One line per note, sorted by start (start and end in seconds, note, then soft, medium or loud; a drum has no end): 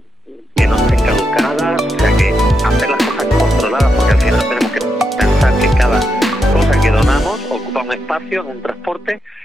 0.56 0.87 D1 medium
0.56 1.55 D3 loud
0.56 1.98 D3 medium
0.56 1.56 B3 medium
0.56 1.98 B3 medium
0.56 0.86 B3 medium
0.56 1.98 E4 medium
0.56 0.86 E4 medium
0.56 1.98 F#4 medium
0.56 1.57 F#4 medium
0.56 0.86 A4 medium
0.56 0.72 A4 loud
0.56 0.86 D5 medium
0.56 0.86 F#5 medium
0.56 kick loud
0.56 closed hi-hat medium
0.60 1.57 E5 loud
0.78 1.05 A4 medium
0.78 closed hi-hat medium
0.89 1.07 D1 loud
0.89 1.07 B3 medium
0.89 1.07 E4 medium
0.89 1.07 A4 medium
0.89 1.07 D5 medium
0.89 1.07 E5 medium
0.89 kick loud
0.98 closed hi-hat medium
1.09 1.15 D1 medium
1.09 1.17 B3 medium
1.09 1.17 E4 medium
1.09 1.17 A4 medium
1.09 1.17 D5 medium
1.09 1.17 A5 loud
1.18 1.39 A4 medium
1.18 closed hi-hat medium
1.39 snare loud
1.39 closed hi-hat medium
1.58 1.97 D3 loud
1.58 1.98 B3 medium
1.58 1.98 F#4 medium
1.58 1.98 E5 loud
1.58 closed hi-hat medium
1.79 2.06 D5 medium
1.79 closed hi-hat medium
1.79 high woodblock medium
1.90 closed hi-hat medium
1.99 2.48 A1 loud
1.99 3.58 G3 medium
1.99 5.18 A3 medium
1.99 2.48 B3 medium
1.99 3.58 D4 medium
1.99 2.48 E4 medium
1.99 2.48 A4 medium
1.99 2.48 D5 medium
1.99 2.48 B5 loud
1.99 closed hi-hat medium
2.17 3.17 A3 loud
2.17 3.17 G4 medium
2.17 2.33 B4 loud
2.17 3.18 B4 medium
2.17 kick loud
2.17 closed hi-hat medium
2.21 3.19 D5 loud
2.39 2.67 B4 loud
2.39 closed hi-hat medium
2.50 2.68 A1 loud
2.50 2.63 B3 loud
2.50 2.63 E4 medium
2.50 2.63 A4 medium
2.50 2.63 D5 medium
2.50 2.63 A5 loud
2.50 kick loud
2.59 closed hi-hat medium
2.70 2.76 A1 medium
2.70 2.78 B3 medium
2.70 2.78 E4 medium
2.70 2.78 A4 medium
2.70 2.78 D5 medium
2.70 2.78 G5 loud
2.80 3.00 B4 loud
2.80 closed hi-hat medium
3.00 snare loud
3.00 closed hi-hat medium
3.11 high woodblock medium
3.19 3.58 A3 loud
3.19 3.59 G4 medium
3.19 3.59 B4 medium
3.19 3.59 D5 loud
3.19 closed hi-hat medium
3.31 3.57 A1 loud
3.31 3.59 B3 loud
3.31 3.59 E4 medium
3.31 3.59 A4 medium
3.31 3.59 D5 medium
3.31 3.59 B5 loud
3.40 3.67 E5 medium
3.40 closed hi-hat medium
3.51 closed hi-hat medium
3.60 6.99 B3 medium
3.60 5.20 D4 medium
3.60 closed hi-hat medium
3.78 4.09 B1 loud
3.78 4.78 B3 loud
3.78 4.09 B3 medium
3.78 4.09 D4 medium
3.78 4.78 A4 medium
3.78 4.09 A4 medium
3.78 3.94 C#5 loud
3.78 4.09 C#5 medium
3.78 4.79 C#5 medium
3.78 4.09 F#5 medium
3.78 kick loud
3.78 closed hi-hat medium
3.82 4.80 D5 loud
4.00 4.28 C#5 loud
4.00 closed hi-hat medium
4.11 4.29 B1 loud
4.11 4.29 B3 medium
4.11 4.29 D4 medium
4.11 4.29 A4 medium
4.11 4.29 C#5 medium
4.11 4.29 E5 medium
4.11 4.29 E5 loud
4.11 kick loud
4.20 closed hi-hat medium
4.31 4.37 B1 loud
4.31 4.39 B3 medium
4.31 4.39 D4 medium
4.31 4.39 A4 medium
4.31 4.39 C#5 medium
4.31 4.39 A5 loud
4.41 4.61 C#5 medium
4.41 closed hi-hat medium
4.61 snare loud
4.61 closed hi-hat medium
4.80 5.20 B3 loud
4.80 5.20 A4 medium
4.80 5.20 C#5 medium
4.80 5.21 D5 loud
4.80 closed hi-hat medium
5.01 5.28 F#5 medium
5.01 closed hi-hat medium
5.01 high woodblock medium
5.12 closed hi-hat medium
5.21 5.70 G1 medium
5.21 7.01 G3 medium
5.21 5.70 B3 medium
5.21 5.70 G4 medium
5.21 5.70 A4 medium
5.21 5.70 C#5 medium
5.21 5.70 A5 loud
5.21 closed hi-hat medium
5.39 6.38 G3 loud
5.39 6.39 F#4 medium
5.39 6.40 A4 medium
5.39 5.55 A4 loud
5.39 6.40 B4 medium
5.39 6.41 C#5 loud
5.39 kick loud
5.39 closed hi-hat medium
5.61 5.89 A4 loud
5.61 closed hi-hat medium
5.72 5.90 G1 loud
5.72 5.85 B3 loud
5.72 5.85 G4 medium
5.72 5.85 A4 medium
5.72 5.85 C#5 medium
5.72 5.85 G5 loud
5.72 kick loud
5.82 closed hi-hat medium
5.92 5.98 G1 loud
5.92 6.00 B3 loud
5.92 6.00 G4 medium
5.92 6.00 A4 medium
5.92 6.00 C#5 medium
5.92 6.00 F#5 loud
6.02 6.22 A4 loud
6.02 closed hi-hat medium
6.22 snare loud
6.22 closed hi-hat medium
6.33 high woodblock medium
6.40 6.51 G1 loud
6.40 6.99 G3 loud
6.40 6.50 B3 medium
6.40 6.50 G4 medium
6.40 6.50 A4 medium
6.40 7.00 A4 medium
6.40 7.01 B4 medium
6.40 6.50 C#5 medium
6.40 6.50 G5 medium
6.40 closed hi-hat medium
6.44 7.01 C#5 loud
6.53 7.01 G1 loud
6.53 7.00 B3 medium
6.53 7.00 G4 medium
6.53 7.00 A4 medium
6.53 7.00 C#5 medium
6.53 7.00 G5 medium
6.53 7.00 G5 loud
6.62 6.89 E4 medium
6.62 closed hi-hat medium
6.73 closed hi-hat medium
6.82 closed hi-hat medium
6.99 7.21 D1 loud
6.99 7.16 D3 medium
6.99 7.17 B3 medium
6.99 7.18 B3 medium
6.99 7.18 D4 loud
6.99 7.18 E4 medium
6.99 7.18 F#4 medium
6.99 7.18 A4 medium
6.99 7.18 D5 medium
6.99 7.18 F#5 medium
6.99 7.18 F#5 loud
6.99 kick loud
6.99 crash medium
7.05 7.19 E5 loud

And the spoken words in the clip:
que no estén caducadas o sea que hacer las cosas controladas porque al final tenemos que pensar que cada cosa que donamos ocupa un espacio en un transporte